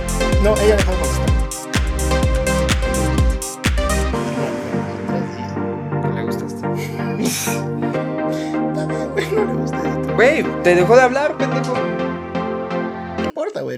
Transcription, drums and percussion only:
0.09 open hi-hat
0.20 closed hi-hat
0.32 kick, closed hi-hat
0.44 closed hi-hat
0.56 open hi-hat
0.68 closed hi-hat
0.80 kick, clap, closed hi-hat
0.92 closed hi-hat
1.04 open hi-hat
1.16 closed hi-hat
1.28 kick, closed hi-hat
1.39 closed hi-hat
1.51 open hi-hat
1.63 closed hi-hat
1.75 kick, clap, closed hi-hat
1.87 closed hi-hat
1.99 open hi-hat
2.11 closed hi-hat
2.23 kick, closed hi-hat
2.34 clap, closed hi-hat
2.47 open hi-hat
2.58 closed hi-hat
2.70 kick, clap, closed hi-hat
2.82 closed hi-hat
2.94 open hi-hat
3.06 closed hi-hat
3.18 kick, closed hi-hat
3.30 closed hi-hat
3.42 open hi-hat
3.54 closed hi-hat
3.65 kick, clap, closed hi-hat
3.78 closed hi-hat
3.89 open hi-hat
4.01 closed hi-hat

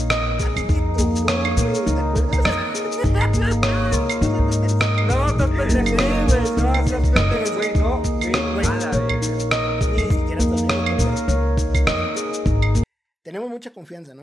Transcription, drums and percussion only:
0.10 cross-stick, shaker
0.40 kick, shaker
0.57 claves, shaker
0.69 kick, shaker
0.98 udu, shaker
1.16 shaker
1.28 cross-stick, shaker
1.45 claves
1.57 udu, shaker
1.75 shaker
1.87 shaker
2.16 kick, shaker
2.33 kick, claves, shaker
2.45 cross-stick, shaker
2.75 shaker
2.92 shaker
3.04 kick, shaker
3.21 claves
3.34 kick, shaker
3.51 shaker
3.63 cross-stick, shaker
3.92 udu, shaker
4.10 claves, shaker
4.22 shaker
4.39 udu
4.52 shaker
4.69 shaker
4.81 cross-stick, shaker
4.98 claves
5.10 kick, shaker
5.28 shaker
5.40 kick, shaker
5.69 udu, shaker
5.86 claves, shaker
5.99 cross-stick, shaker
6.28 udu, shaker
6.46 shaker
6.58 shaker
6.74 claves
6.87 kick, shaker
7.04 kick, shaker
7.16 cross-stick, shaker
7.46 shaker
7.62 claves, shaker
7.75 kick, shaker
8.04 kick, shaker
8.21 claves, shaker
8.34 cross-stick, shaker
8.63 udu, shaker
8.80 shaker
8.93 shaker
9.09 udu, claves
9.23 shaker
9.40 shaker
9.51 cross-stick, shaker
9.81 kick, shaker
9.98 claves, shaker
10.10 kick, shaker
10.39 udu, shaker
10.57 shaker
10.69 cross-stick, shaker
10.86 claves
10.99 udu, shaker
11.17 shaker
11.29 shaker
11.58 kick, shaker
11.75 kick, claves, shaker
11.87 cross-stick, shaker
12.17 shaker
12.34 shaker
12.46 kick, shaker
12.62 claves
12.75 kick, shaker

